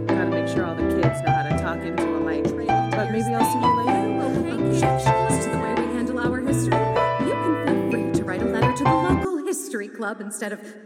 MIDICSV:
0, 0, Header, 1, 6, 480
1, 0, Start_track
1, 0, Key_signature, 0, "minor"
1, 0, Tempo, 473934
1, 85, Time_signature, 4, 2, 24, 8
1, 9367, End_track
2, 0, Start_track
2, 0, Title_t, "Grand piano"
2, 0, Program_c, 0, 0
2, 320, Note_on_c, 0, 74, 77
2, 1002, Note_off_c, 0, 74, 0
2, 1042, Note_on_c, 0, 76, 71
2, 1276, Note_off_c, 0, 76, 0
2, 1285, Note_on_c, 0, 79, 97
2, 1518, Note_off_c, 0, 79, 0
2, 1526, Note_on_c, 0, 76, 60
2, 1972, Note_off_c, 0, 76, 0
2, 2722, Note_on_c, 0, 79, 97
2, 3403, Note_off_c, 0, 79, 0
2, 3445, Note_on_c, 0, 81, 87
2, 3678, Note_off_c, 0, 81, 0
2, 3678, Note_on_c, 0, 83, 106
2, 3914, Note_off_c, 0, 83, 0
2, 3922, Note_on_c, 0, 79, 79
2, 4370, Note_off_c, 0, 79, 0
2, 4887, Note_on_c, 0, 79, 72
2, 4890, Note_on_c, 0, 67, 61
2, 4890, Note_on_c, 0, 76, 58
2, 4892, Note_on_c, 0, 72, 59
2, 5114, Note_off_c, 0, 76, 0
2, 5115, Note_off_c, 0, 72, 0
2, 5119, Note_off_c, 0, 79, 0
2, 5121, Note_off_c, 0, 67, 0
2, 5126, Note_on_c, 0, 81, 99
2, 5127, Note_on_c, 0, 69, 70
2, 5129, Note_on_c, 0, 76, 76
2, 5130, Note_on_c, 0, 72, 68
2, 5805, Note_off_c, 0, 81, 0
2, 5806, Note_off_c, 0, 69, 0
2, 5807, Note_off_c, 0, 72, 0
2, 5807, Note_off_c, 0, 76, 0
2, 6804, Note_on_c, 0, 81, 72
2, 6806, Note_on_c, 0, 74, 59
2, 6808, Note_on_c, 0, 69, 60
2, 6808, Note_on_c, 0, 76, 60
2, 7033, Note_off_c, 0, 74, 0
2, 7035, Note_off_c, 0, 76, 0
2, 7038, Note_off_c, 0, 81, 0
2, 7040, Note_off_c, 0, 69, 0
2, 7046, Note_on_c, 0, 83, 87
2, 7048, Note_on_c, 0, 74, 71
2, 7050, Note_on_c, 0, 71, 70
2, 7050, Note_on_c, 0, 76, 76
2, 7726, Note_off_c, 0, 83, 0
2, 7727, Note_off_c, 0, 74, 0
2, 7727, Note_off_c, 0, 76, 0
2, 7728, Note_off_c, 0, 71, 0
2, 8729, Note_on_c, 0, 83, 75
2, 8730, Note_on_c, 0, 71, 60
2, 8960, Note_off_c, 0, 83, 0
2, 8961, Note_off_c, 0, 71, 0
2, 8966, Note_on_c, 0, 84, 86
2, 8968, Note_on_c, 0, 72, 71
2, 8970, Note_on_c, 0, 79, 74
2, 8971, Note_on_c, 0, 81, 73
2, 9367, Note_off_c, 0, 72, 0
2, 9367, Note_off_c, 0, 79, 0
2, 9367, Note_off_c, 0, 81, 0
2, 9367, Note_off_c, 0, 84, 0
2, 9367, End_track
3, 0, Start_track
3, 0, Title_t, "Nylon-string guitar"
3, 0, Program_c, 1, 24
3, 72, Note_on_c, 1, 52, 63
3, 82, Note_on_c, 1, 55, 69
3, 85, Note_on_c, 1, 60, 73
3, 90, Note_on_c, 1, 64, 76
3, 794, Note_off_c, 1, 55, 0
3, 795, Note_off_c, 1, 60, 0
3, 795, Note_off_c, 1, 64, 0
3, 799, Note_on_c, 1, 64, 69
3, 811, Note_on_c, 1, 60, 66
3, 817, Note_on_c, 1, 55, 58
3, 1033, Note_off_c, 1, 64, 0
3, 1035, Note_off_c, 1, 55, 0
3, 1036, Note_off_c, 1, 60, 0
3, 1040, Note_off_c, 1, 52, 0
3, 1523, Note_on_c, 1, 52, 48
3, 1527, Note_on_c, 1, 55, 45
3, 1535, Note_on_c, 1, 60, 48
3, 1539, Note_on_c, 1, 64, 49
3, 1994, Note_off_c, 1, 52, 0
3, 1996, Note_off_c, 1, 55, 0
3, 2000, Note_off_c, 1, 60, 0
3, 2002, Note_off_c, 1, 64, 0
3, 2004, Note_on_c, 1, 50, 66
3, 2007, Note_on_c, 1, 57, 72
3, 2015, Note_on_c, 1, 59, 77
3, 2020, Note_on_c, 1, 64, 84
3, 2714, Note_off_c, 1, 59, 0
3, 2715, Note_off_c, 1, 50, 0
3, 2715, Note_off_c, 1, 64, 0
3, 2719, Note_on_c, 1, 64, 64
3, 2727, Note_on_c, 1, 59, 67
3, 2728, Note_off_c, 1, 57, 0
3, 2732, Note_on_c, 1, 57, 52
3, 2952, Note_off_c, 1, 57, 0
3, 2952, Note_off_c, 1, 64, 0
3, 2953, Note_off_c, 1, 59, 0
3, 3434, Note_on_c, 1, 50, 48
3, 3445, Note_on_c, 1, 57, 49
3, 3448, Note_on_c, 1, 59, 52
3, 3454, Note_on_c, 1, 64, 51
3, 3910, Note_off_c, 1, 50, 0
3, 3915, Note_off_c, 1, 57, 0
3, 3916, Note_on_c, 1, 52, 61
3, 3917, Note_off_c, 1, 59, 0
3, 3920, Note_off_c, 1, 64, 0
3, 3921, Note_on_c, 1, 55, 72
3, 3925, Note_on_c, 1, 60, 74
3, 3931, Note_on_c, 1, 64, 75
3, 4633, Note_off_c, 1, 64, 0
3, 4634, Note_off_c, 1, 55, 0
3, 4636, Note_off_c, 1, 60, 0
3, 4637, Note_on_c, 1, 64, 74
3, 4646, Note_on_c, 1, 60, 62
3, 4650, Note_on_c, 1, 55, 59
3, 4867, Note_off_c, 1, 55, 0
3, 4871, Note_off_c, 1, 60, 0
3, 4871, Note_off_c, 1, 64, 0
3, 4872, Note_off_c, 1, 52, 0
3, 5352, Note_on_c, 1, 52, 49
3, 5358, Note_on_c, 1, 55, 47
3, 5364, Note_on_c, 1, 60, 54
3, 5368, Note_on_c, 1, 64, 53
3, 5829, Note_off_c, 1, 52, 0
3, 5832, Note_off_c, 1, 55, 0
3, 5835, Note_off_c, 1, 60, 0
3, 5837, Note_off_c, 1, 64, 0
3, 5837, Note_on_c, 1, 50, 66
3, 5843, Note_on_c, 1, 57, 67
3, 5846, Note_on_c, 1, 59, 75
3, 5850, Note_on_c, 1, 64, 68
3, 6548, Note_off_c, 1, 64, 0
3, 6550, Note_off_c, 1, 59, 0
3, 6552, Note_off_c, 1, 50, 0
3, 6552, Note_on_c, 1, 64, 72
3, 6562, Note_on_c, 1, 59, 67
3, 6566, Note_off_c, 1, 57, 0
3, 6570, Note_on_c, 1, 57, 59
3, 6789, Note_off_c, 1, 64, 0
3, 6794, Note_off_c, 1, 57, 0
3, 6794, Note_off_c, 1, 59, 0
3, 7279, Note_on_c, 1, 50, 41
3, 7286, Note_on_c, 1, 57, 49
3, 7293, Note_on_c, 1, 59, 53
3, 7296, Note_on_c, 1, 64, 49
3, 7753, Note_off_c, 1, 50, 0
3, 7756, Note_off_c, 1, 57, 0
3, 7760, Note_off_c, 1, 59, 0
3, 7761, Note_off_c, 1, 64, 0
3, 7768, Note_on_c, 1, 52, 69
3, 7771, Note_on_c, 1, 55, 72
3, 7781, Note_on_c, 1, 60, 71
3, 7783, Note_on_c, 1, 64, 66
3, 8479, Note_off_c, 1, 55, 0
3, 8484, Note_off_c, 1, 60, 0
3, 8488, Note_off_c, 1, 64, 0
3, 8492, Note_on_c, 1, 64, 64
3, 8500, Note_on_c, 1, 60, 59
3, 8509, Note_on_c, 1, 55, 57
3, 8719, Note_off_c, 1, 64, 0
3, 8720, Note_off_c, 1, 55, 0
3, 8724, Note_off_c, 1, 60, 0
3, 8725, Note_off_c, 1, 52, 0
3, 9208, Note_on_c, 1, 52, 45
3, 9215, Note_on_c, 1, 55, 51
3, 9217, Note_on_c, 1, 60, 50
3, 9225, Note_on_c, 1, 64, 54
3, 9367, Note_off_c, 1, 52, 0
3, 9367, Note_off_c, 1, 55, 0
3, 9367, Note_off_c, 1, 60, 0
3, 9367, Note_off_c, 1, 64, 0
3, 9367, End_track
4, 0, Start_track
4, 0, Title_t, "Upright bass"
4, 0, Program_c, 2, 32
4, 0, Note_on_c, 2, 45, 88
4, 740, Note_off_c, 2, 45, 0
4, 804, Note_on_c, 2, 40, 91
4, 1484, Note_off_c, 2, 40, 0
4, 1524, Note_on_c, 2, 40, 88
4, 2660, Note_off_c, 2, 40, 0
4, 2720, Note_on_c, 2, 35, 93
4, 3168, Note_off_c, 2, 35, 0
4, 3203, Note_on_c, 2, 35, 68
4, 3427, Note_off_c, 2, 35, 0
4, 3452, Note_on_c, 2, 33, 81
4, 4584, Note_off_c, 2, 33, 0
4, 4646, Note_on_c, 2, 36, 95
4, 5325, Note_off_c, 2, 36, 0
4, 5364, Note_on_c, 2, 40, 89
4, 6500, Note_off_c, 2, 40, 0
4, 6559, Note_on_c, 2, 35, 96
4, 7008, Note_off_c, 2, 35, 0
4, 7041, Note_on_c, 2, 35, 67
4, 7266, Note_off_c, 2, 35, 0
4, 7284, Note_on_c, 2, 33, 85
4, 8421, Note_off_c, 2, 33, 0
4, 8483, Note_on_c, 2, 40, 92
4, 9164, Note_off_c, 2, 40, 0
4, 9201, Note_on_c, 2, 40, 86
4, 9367, Note_off_c, 2, 40, 0
4, 9367, End_track
5, 0, Start_track
5, 0, Title_t, "Muted nylon-string guitar strokes"
5, 1044, Note_on_c, 9, 29, 57
5, 1145, Note_off_c, 9, 29, 0
5, 2961, Note_on_c, 9, 29, 63
5, 3062, Note_off_c, 9, 29, 0
5, 4876, Note_on_c, 9, 29, 60
5, 4977, Note_off_c, 9, 29, 0
5, 6802, Note_on_c, 9, 29, 53
5, 6903, Note_off_c, 9, 29, 0
5, 8729, Note_on_c, 9, 29, 61
5, 8831, Note_off_c, 9, 29, 0
5, 9367, End_track
6, 0, Start_track
6, 0, Title_t, "Drums"
6, 88, Note_on_c, 9, 63, 32
6, 92, Note_on_c, 9, 60, 62
6, 189, Note_off_c, 9, 63, 0
6, 193, Note_off_c, 9, 60, 0
6, 330, Note_on_c, 9, 63, 33
6, 335, Note_on_c, 9, 60, 34
6, 431, Note_off_c, 9, 63, 0
6, 436, Note_off_c, 9, 60, 0
6, 568, Note_on_c, 9, 63, 58
6, 574, Note_on_c, 9, 60, 56
6, 669, Note_off_c, 9, 63, 0
6, 675, Note_off_c, 9, 60, 0
6, 807, Note_on_c, 9, 60, 31
6, 808, Note_on_c, 9, 63, 31
6, 908, Note_off_c, 9, 60, 0
6, 909, Note_off_c, 9, 63, 0
6, 1045, Note_on_c, 9, 60, 68
6, 1047, Note_on_c, 9, 63, 32
6, 1047, Note_on_c, 9, 64, 77
6, 1146, Note_off_c, 9, 60, 0
6, 1149, Note_off_c, 9, 63, 0
6, 1149, Note_off_c, 9, 64, 0
6, 1289, Note_on_c, 9, 63, 33
6, 1289, Note_on_c, 9, 64, 70
6, 1390, Note_off_c, 9, 63, 0
6, 1390, Note_off_c, 9, 64, 0
6, 1523, Note_on_c, 9, 63, 78
6, 1526, Note_on_c, 9, 60, 30
6, 1526, Note_on_c, 9, 61, 73
6, 1624, Note_off_c, 9, 63, 0
6, 1627, Note_off_c, 9, 60, 0
6, 1627, Note_off_c, 9, 61, 0
6, 1769, Note_on_c, 9, 60, 35
6, 1870, Note_off_c, 9, 60, 0
6, 2003, Note_on_c, 9, 60, 63
6, 2006, Note_on_c, 9, 63, 30
6, 2105, Note_off_c, 9, 60, 0
6, 2107, Note_off_c, 9, 63, 0
6, 2241, Note_on_c, 9, 63, 34
6, 2243, Note_on_c, 9, 60, 33
6, 2342, Note_off_c, 9, 63, 0
6, 2344, Note_off_c, 9, 60, 0
6, 2480, Note_on_c, 9, 60, 59
6, 2480, Note_on_c, 9, 63, 59
6, 2581, Note_off_c, 9, 60, 0
6, 2581, Note_off_c, 9, 63, 0
6, 2720, Note_on_c, 9, 60, 32
6, 2821, Note_off_c, 9, 60, 0
6, 2963, Note_on_c, 9, 60, 65
6, 2966, Note_on_c, 9, 63, 34
6, 3065, Note_off_c, 9, 60, 0
6, 3067, Note_off_c, 9, 63, 0
6, 3206, Note_on_c, 9, 63, 34
6, 3308, Note_off_c, 9, 63, 0
6, 3446, Note_on_c, 9, 60, 32
6, 3446, Note_on_c, 9, 61, 80
6, 3446, Note_on_c, 9, 63, 31
6, 3547, Note_off_c, 9, 60, 0
6, 3547, Note_off_c, 9, 61, 0
6, 3547, Note_off_c, 9, 63, 0
6, 3682, Note_on_c, 9, 63, 65
6, 3695, Note_on_c, 9, 60, 34
6, 3784, Note_off_c, 9, 63, 0
6, 3796, Note_off_c, 9, 60, 0
6, 3921, Note_on_c, 9, 63, 31
6, 3938, Note_on_c, 9, 60, 69
6, 4022, Note_off_c, 9, 63, 0
6, 4039, Note_off_c, 9, 60, 0
6, 4161, Note_on_c, 9, 63, 35
6, 4179, Note_on_c, 9, 60, 33
6, 4263, Note_off_c, 9, 63, 0
6, 4280, Note_off_c, 9, 60, 0
6, 4398, Note_on_c, 9, 63, 59
6, 4416, Note_on_c, 9, 60, 57
6, 4499, Note_off_c, 9, 63, 0
6, 4517, Note_off_c, 9, 60, 0
6, 4636, Note_on_c, 9, 63, 34
6, 4658, Note_on_c, 9, 60, 33
6, 4738, Note_off_c, 9, 63, 0
6, 4759, Note_off_c, 9, 60, 0
6, 4880, Note_on_c, 9, 63, 36
6, 4880, Note_on_c, 9, 64, 82
6, 4887, Note_on_c, 9, 60, 67
6, 4981, Note_off_c, 9, 63, 0
6, 4981, Note_off_c, 9, 64, 0
6, 4988, Note_off_c, 9, 60, 0
6, 5125, Note_on_c, 9, 63, 32
6, 5125, Note_on_c, 9, 64, 70
6, 5226, Note_off_c, 9, 63, 0
6, 5226, Note_off_c, 9, 64, 0
6, 5365, Note_on_c, 9, 63, 82
6, 5370, Note_on_c, 9, 60, 32
6, 5370, Note_on_c, 9, 61, 79
6, 5466, Note_off_c, 9, 63, 0
6, 5471, Note_off_c, 9, 60, 0
6, 5471, Note_off_c, 9, 61, 0
6, 5601, Note_on_c, 9, 63, 67
6, 5608, Note_on_c, 9, 60, 33
6, 5702, Note_off_c, 9, 63, 0
6, 5709, Note_off_c, 9, 60, 0
6, 5843, Note_on_c, 9, 60, 68
6, 5849, Note_on_c, 9, 63, 35
6, 5944, Note_off_c, 9, 60, 0
6, 5950, Note_off_c, 9, 63, 0
6, 6086, Note_on_c, 9, 60, 31
6, 6091, Note_on_c, 9, 63, 34
6, 6187, Note_off_c, 9, 60, 0
6, 6193, Note_off_c, 9, 63, 0
6, 6325, Note_on_c, 9, 60, 56
6, 6332, Note_on_c, 9, 63, 57
6, 6426, Note_off_c, 9, 60, 0
6, 6433, Note_off_c, 9, 63, 0
6, 6563, Note_on_c, 9, 60, 30
6, 6664, Note_off_c, 9, 60, 0
6, 6804, Note_on_c, 9, 63, 31
6, 6806, Note_on_c, 9, 60, 71
6, 6906, Note_off_c, 9, 63, 0
6, 6907, Note_off_c, 9, 60, 0
6, 7052, Note_on_c, 9, 63, 35
6, 7153, Note_off_c, 9, 63, 0
6, 7292, Note_on_c, 9, 63, 34
6, 7295, Note_on_c, 9, 60, 33
6, 7295, Note_on_c, 9, 61, 80
6, 7393, Note_off_c, 9, 63, 0
6, 7396, Note_off_c, 9, 60, 0
6, 7396, Note_off_c, 9, 61, 0
6, 7538, Note_on_c, 9, 60, 34
6, 7639, Note_off_c, 9, 60, 0
6, 7768, Note_on_c, 9, 63, 33
6, 7772, Note_on_c, 9, 60, 60
6, 7870, Note_off_c, 9, 63, 0
6, 7874, Note_off_c, 9, 60, 0
6, 8007, Note_on_c, 9, 63, 36
6, 8016, Note_on_c, 9, 60, 33
6, 8017, Note_on_c, 9, 75, 58
6, 8108, Note_off_c, 9, 63, 0
6, 8117, Note_off_c, 9, 60, 0
6, 8118, Note_off_c, 9, 75, 0
6, 8244, Note_on_c, 9, 63, 58
6, 8254, Note_on_c, 9, 60, 52
6, 8345, Note_off_c, 9, 63, 0
6, 8355, Note_off_c, 9, 60, 0
6, 8485, Note_on_c, 9, 63, 31
6, 8497, Note_on_c, 9, 60, 31
6, 8586, Note_off_c, 9, 63, 0
6, 8598, Note_off_c, 9, 60, 0
6, 8725, Note_on_c, 9, 63, 34
6, 8725, Note_on_c, 9, 64, 81
6, 8734, Note_on_c, 9, 60, 60
6, 8745, Note_on_c, 9, 75, 60
6, 8826, Note_off_c, 9, 63, 0
6, 8826, Note_off_c, 9, 64, 0
6, 8836, Note_off_c, 9, 60, 0
6, 8846, Note_off_c, 9, 75, 0
6, 8969, Note_on_c, 9, 63, 33
6, 8969, Note_on_c, 9, 64, 72
6, 9070, Note_off_c, 9, 63, 0
6, 9070, Note_off_c, 9, 64, 0
6, 9209, Note_on_c, 9, 63, 82
6, 9214, Note_on_c, 9, 60, 31
6, 9214, Note_on_c, 9, 61, 80
6, 9310, Note_off_c, 9, 63, 0
6, 9315, Note_off_c, 9, 60, 0
6, 9315, Note_off_c, 9, 61, 0
6, 9367, End_track
0, 0, End_of_file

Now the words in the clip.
Got to make sure all the kids know how to talk into a mic. Trail of But maybe I'll thing. see you later. Okay, objections to the way we handle our history, you can feel free to write a letter to the local history club instead of